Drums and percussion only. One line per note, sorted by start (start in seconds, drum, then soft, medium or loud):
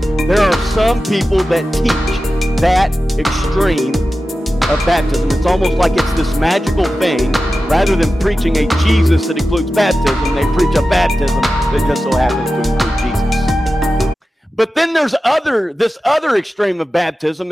0.03 open hi-hat soft
0.03 cabasa soft
0.19 cabasa medium
0.19 claves medium
0.37 open hi-hat soft
0.37 cabasa soft
0.53 kick loud
0.53 clap loud
0.53 open hi-hat medium
0.53 cabasa soft
0.71 open hi-hat soft
0.71 cabasa soft
0.88 cabasa medium
1.05 open hi-hat soft
1.05 cabasa soft
1.21 kick loud
1.21 open hi-hat medium
1.21 cabasa soft
1.39 clap soft
1.39 open hi-hat soft
1.39 cabasa soft
1.56 cabasa medium
1.73 open hi-hat soft
1.73 cabasa soft
1.89 kick loud
1.89 clap loud
1.89 open hi-hat medium
1.89 cabasa soft
2.07 open hi-hat soft
2.07 cabasa soft
2.07 claves medium
2.24 cabasa medium
2.41 open hi-hat soft
2.41 cabasa soft
2.41 claves medium
2.58 kick loud
2.58 open hi-hat medium
2.58 cabasa soft
2.76 open hi-hat soft
2.76 cabasa soft
2.93 cabasa medium
3.10 open hi-hat soft
3.10 cabasa soft
3.26 kick loud
3.26 clap loud
3.26 open hi-hat medium
3.26 cabasa soft
3.44 open hi-hat soft
3.44 cabasa soft
3.61 cabasa medium
3.78 open hi-hat soft
3.78 cabasa soft
3.94 kick loud
3.94 open hi-hat medium
3.94 cabasa soft
4.12 open hi-hat soft
4.12 cabasa soft
4.29 cabasa medium
4.46 open hi-hat soft
4.46 cabasa soft
4.62 kick loud
4.62 clap loud
4.62 open hi-hat medium
4.62 cabasa soft
4.80 open hi-hat soft
4.80 cabasa soft
4.80 claves medium
4.97 cabasa medium
5.14 open hi-hat soft
5.14 cabasa soft
5.30 kick loud
5.30 open hi-hat medium
5.30 cabasa soft
5.48 open hi-hat soft
5.48 cabasa soft
5.65 cabasa medium
5.65 claves medium
5.83 open hi-hat soft
5.83 cabasa soft
5.99 kick loud
5.99 clap loud
5.99 open hi-hat medium
5.99 cabasa soft
6.17 open hi-hat soft
6.17 cabasa soft
6.34 cabasa medium
6.51 open hi-hat soft
6.51 cabasa soft
6.67 kick loud
6.67 open hi-hat medium
6.67 cabasa soft
6.85 clap soft
6.85 open hi-hat soft
6.85 cabasa soft
7.02 cabasa medium
7.19 open hi-hat soft
7.19 cabasa soft
7.35 kick loud
7.35 clap loud
7.35 open hi-hat soft
7.35 cabasa soft
7.53 open hi-hat soft
7.53 cabasa soft
7.53 claves medium
7.70 cabasa medium
7.87 open hi-hat soft
7.87 cabasa soft
7.87 claves medium
8.03 kick loud
8.03 open hi-hat medium
8.03 cabasa soft
8.21 open hi-hat soft
8.21 cabasa soft
8.38 cabasa medium
8.55 open hi-hat soft
8.55 cabasa soft
8.71 kick loud
8.71 clap loud
8.71 open hi-hat medium
8.71 cabasa soft
8.89 open hi-hat soft
8.89 cabasa soft
9.06 cabasa medium
9.23 open hi-hat soft
9.23 cabasa soft
9.39 kick loud
9.39 open hi-hat medium
9.39 cabasa soft
9.57 open hi-hat soft
9.57 cabasa soft
9.73 darbuka ka soft
9.73 cabasa medium
9.91 open hi-hat soft
9.91 cabasa soft
10.07 kick loud
10.07 clap medium
10.07 open hi-hat medium
10.07 cabasa soft
10.25 open hi-hat soft
10.25 cabasa soft
10.25 claves medium
10.42 darbuka tek medium
10.42 darbuka dum medium
10.42 cabasa medium
10.59 open hi-hat soft
10.59 cabasa soft
10.76 kick loud
10.76 open hi-hat medium
10.76 cabasa soft
10.94 open hi-hat soft
10.94 cabasa soft
11.10 cabasa medium
11.10 claves medium
11.28 open hi-hat soft
11.28 darbuka tek medium
11.28 cabasa soft
11.44 kick loud
11.44 clap loud
11.44 open hi-hat medium
11.44 cabasa soft
11.62 open hi-hat soft
11.62 darbuka tek soft
11.62 cabasa soft
11.77 darbuka ka soft
11.77 darbuka dum loud
11.77 cabasa medium
11.96 open hi-hat soft
11.96 cabasa soft
12.12 kick loud
12.12 open hi-hat medium
12.12 cabasa soft
12.30 clap soft
12.30 open hi-hat soft
12.30 cabasa soft
12.47 cabasa medium
12.64 open hi-hat soft
12.64 cabasa soft
12.80 kick loud
12.80 clap loud
12.80 open hi-hat medium
12.80 cabasa soft
12.98 open hi-hat soft
12.98 darbuka ka soft
12.98 cabasa soft
12.98 claves medium
13.14 darbuka tek medium
13.14 darbuka dum medium
13.14 cabasa medium
13.32 open hi-hat soft
13.32 cabasa soft
13.32 claves medium
13.48 kick loud
13.48 open hi-hat medium
13.48 darbuka tek medium
13.48 cabasa soft
13.67 open hi-hat soft
13.67 cabasa soft
13.82 darbuka tek medium
13.82 cabasa medium
14.00 open hi-hat soft
14.00 darbuka ka soft
14.00 darbuka tek medium
14.00 darbuka dum medium
14.00 cabasa soft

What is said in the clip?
There are some people that teach that extreme of baptism. It's almost like it's this magical thing. Rather than preaching a Jesus that includes baptism, they preach a baptism that just so happens to include Jesus. But then there's other this other extreme of baptism.